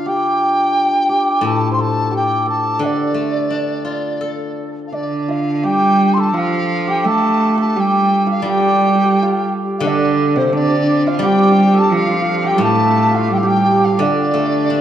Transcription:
Already playing: D3 D4 F4
0.06 G4 G5
1.09 G4
1.41 A2 A4
1.46 A5
1.72 C5 C6
1.79 A4 A5
2.05 A4
2.11 G4
2.16 G5
2.46 A4 A5
2.79 D3 D4
2.84 D5
3.14 A3
3.50 D4
3.85 F4
4.21 A4
4.87 F5
4.92 D3 D4 D5
5.28 F4 F5
5.63 G3 G4 G5
6.13 A4 C6
6.20 A5
6.34 F3 F4 F5
6.87 G4 G5
7.04 A3 A4 A5
7.58 A4 A5
7.76 G3 G4 G5
8.27 F4 F5
8.42 G3 G4
8.49 G5
8.53 G4
8.60 G4
8.68 G4
8.75 G4
8.81 G4
8.88 G4
8.95 G4
9.04 G4
9.22 F4
9.78 D3 F5
9.83 D3 D4
9.87 D5
10.36 C3 C4 C5
10.53 D3 D4 D5
10.62 D4
10.68 D4
10.76 D4
10.83 D4
10.91 D4
11.07 F4 F5
11.19 G3 G4
11.25 G5
11.30 G4
11.36 G4
11.44 G4
11.52 G4
11.60 G4
11.74 A4
11.79 A5
11.92 F3 F4
11.96 F4 F5
12.07 F4
12.14 F4
12.22 F4
12.28 F4
12.44 G4 G5
12.58 A2 A3 A4
12.64 A4 A5
12.76 A4
12.84 A4
12.91 A4
12.98 A4
13.11 F4
13.15 F5
13.28 G3 G4
13.33 G5
13.37 F5
13.42 G3 G4
13.47 G4 G5
13.57 G4
13.64 G4
13.71 G4
13.79 G4
13.84 G4 F5
13.92 F4
13.98 D3 D4 D5
14.34 A3
14.70 D4

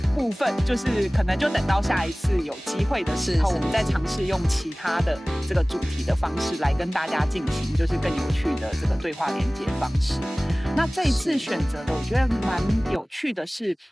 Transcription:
0.04 C2 G3 B3 D4 E4, kick, closed hi-hat, tambourine
0.19 cross-stick, tambourine
0.31 open hi-hat, ride
0.46 G3 B3 D4 G4, closed hi-hat, tambourine
0.58 kick, snare, closed hi-hat, tambourine
0.74 tambourine
0.86 C2 G3 B3 D4 E4, snare, open hi-hat, ride
1.02 closed hi-hat, tambourine
1.14 kick, closed hi-hat, tambourine
1.29 C2 G3 B3 D4 E4, tambourine
1.41 G3 B3 D4 E4, open hi-hat, ride
1.56 G1 G3 B3 D4 E4, closed hi-hat, tambourine
1.69 kick, snare, closed hi-hat, tambourine
1.84 C2 G3 B3 D4 E4, tambourine
1.97 C2, open hi-hat, ride
2.12 closed hi-hat, tambourine
2.24 B1 A3 B3 D4 F#4, kick, closed hi-hat, tambourine
2.39 cross-stick, tambourine
2.52 open hi-hat, ride
2.66 A3 B3 D4 A4, closed hi-hat, tambourine
2.79 kick, snare, closed hi-hat, tambourine
2.94 tambourine
3.06 B1 A3 B3 D4 F#4, open hi-hat, ride
3.22 closed hi-hat, tambourine
3.34 kick, closed hi-hat, tambourine
3.49 B1 A3 B3 D4 F#4, tambourine
3.61 A3 B3 D4 F#4, open hi-hat, ride
3.76 F#1 A3 B3 D4 F#4, cross-stick, closed hi-hat, tambourine
3.89 kick, snare, closed hi-hat, tambourine
4.04 A3 B3 D4 F#4, tambourine
4.17 open hi-hat, ride
4.32 A1, closed hi-hat, tambourine
4.44 A3 C4 E4 G4, kick, closed hi-hat, tambourine
4.60 cross-stick, tambourine
4.72 open hi-hat, ride
4.87 A3 C4 E4 A4, closed hi-hat, tambourine
4.99 kick, snare, closed hi-hat, tambourine
5.15 tambourine
5.26 D2 A3 C4 E4 G4, snare, open hi-hat, ride
5.42 closed hi-hat, tambourine
5.55 kick, closed hi-hat, tambourine
5.70 A3 C4 E4 G4, tambourine
5.82 D2, open hi-hat, ride
5.98 closed hi-hat, tambourine
6.09 kick, snare, closed hi-hat
6.24 A3 C4 E4 G4, tambourine
6.37 A3 C4 E4 G4, open hi-hat, ride
6.53 closed hi-hat, tambourine
6.64 G1 A3 B3 D4 F#4, kick, closed hi-hat, tambourine
6.80 cross-stick, tambourine
6.92 open hi-hat, ride
7.07 A3 B3 D4 G4, closed hi-hat, tambourine
7.20 kick, snare, closed hi-hat, tambourine
7.35 tambourine
7.47 G1 A3 B3 D4 F#4, open hi-hat, ride
7.63 closed hi-hat, tambourine
7.75 kick, closed hi-hat, tambourine
7.89 G1 A3 B3 D4 F#4, tambourine
8.02 A3 B3 D4 F#4, open hi-hat, ride
8.17 D2 A3 B3 D4 F#4, cross-stick, closed hi-hat, tambourine
8.30 kick, snare, closed hi-hat, tambourine
8.44 A3 B3 D4 F#4, tambourine
8.57 open hi-hat, ride
8.72 D2, closed hi-hat, tambourine
8.84 C2 G3 B3 D4 E4, kick, closed hi-hat, tambourine
9.00 cross-stick, tambourine
9.12 open hi-hat, ride
9.27 G3 B3 D4 G4, closed hi-hat, tambourine
9.40 kick, snare, closed hi-hat, tambourine
9.56 tambourine
9.66 C2 G3 B3 D4 E4, snare, open hi-hat, ride
9.83 closed hi-hat, tambourine
9.95 kick, closed hi-hat, tambourine
10.09 C2 G3 B3 D4 E4, tambourine
10.21 G3 B3 D4 E4, open hi-hat, ride
10.37 G1 G3 B3 D4 E4, closed hi-hat, tambourine
10.50 kick, snare, closed hi-hat, tambourine
10.64 C2 G3 B3 D4 E4, tambourine
10.77 C2, open hi-hat, ride
10.93 closed hi-hat, tambourine
11.04 B1 A3 B3 D4 F#4, kick, closed hi-hat, tambourine
11.20 cross-stick, tambourine
11.32 open hi-hat, ride
11.47 A3 B3 D4 A4, closed hi-hat, tambourine
11.60 kick, snare, closed hi-hat, tambourine
11.76 tambourine
11.87 B1 A3 B3 D4 F#4, open hi-hat, ride
12.03 closed hi-hat, tambourine
12.15 kick, closed hi-hat, tambourine
12.29 B1 A3 B3 D4 F#4, tambourine
12.42 A3 B3 D4 F#4, open hi-hat, ride
12.57 F#1 A3 B3 D4 F#4, cross-stick, closed hi-hat, tambourine
12.69 kick, snare, closed hi-hat, tambourine
12.85 A3 B3 D4 F#4, tambourine

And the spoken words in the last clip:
部分就是可能就等到下一次有机会的时候，我们再尝试用其他的这个主题的方式来跟大家进行，就是更有趣的这个对话连接方式。那这一次选择的，我觉得蛮有趣的是，